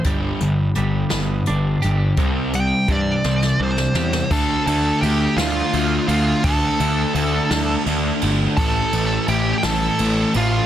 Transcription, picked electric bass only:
X:1
M:6/8
L:1/8
Q:3/8=56
K:Ddor
V:1 name="Picked electric bass" clef=bass
G,,, G,,, G,,, G,,, G,,, G,,, | C,,2 G,, C,, C,, E,, | D,, D,, D,, D,, D,, D,, | D,, D,, D,, D,, D,, G,,, |
A,,, A,,, A,,, A,,, A,,, A,,, |]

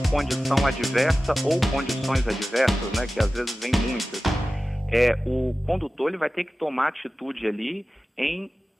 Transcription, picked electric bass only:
X:1
M:4/4
L:1/16
Q:"Swing 16ths" 1/4=114
K:Flyd
V:1 name="Picked electric bass" clef=bass
C,,2 C, C, C,, z C, C, C,,2 C, C, C,, z C, C, | z16 | G,,,12 z4 | z16 |]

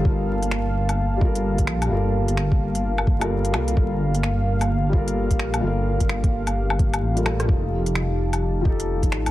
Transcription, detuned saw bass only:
X:1
M:4/4
L:1/16
Q:"Swing 16ths" 1/4=129
K:Fmix
V:1 name="Detuned saw bass" clef=bass
G,,,12- G,,,2 B,,,2 | G,,,3 G,,,8- G,,,3 C,,2 | G,,,12- G,,,2 B,,,2 | G,,,3 G,,,8- G,,, A,,,4 |
F,,,12- F,,,2 A,,,2 |]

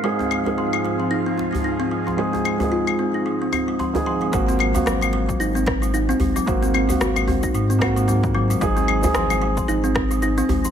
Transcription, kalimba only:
X:1
M:4/4
L:1/16
Q:"Swing 16ths" 1/4=112
K:Abmix
V:1 name="Kalimba" clef=bass
A, C A, A, F, A, A, F, E C C A, E C A, F, | A, C C A, F A, C E A, C C A, F, E, F, A, | A, C A, A, G, A, A, G, E C C A, E C A, G, | A, C C A, G A, C E A, C C A, G, E, G, A, |
A, C A, A, F, A, A, F, E C C A, E C A, F, |]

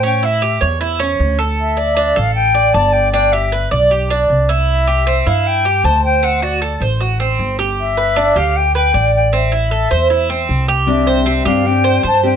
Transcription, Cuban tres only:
X:1
M:4/4
L:1/8
Q:1/4=155
K:C
V:1 name="Cuban tres"
^C E G ^c E C2 A- | A d D A2 d d2 | D G B d G D2 E- | E G C E2 G c2 |
C ^F A c F C2 G- | G B D G2 B d2 | C E A c E C2 G- | G c C G2 c c2 |]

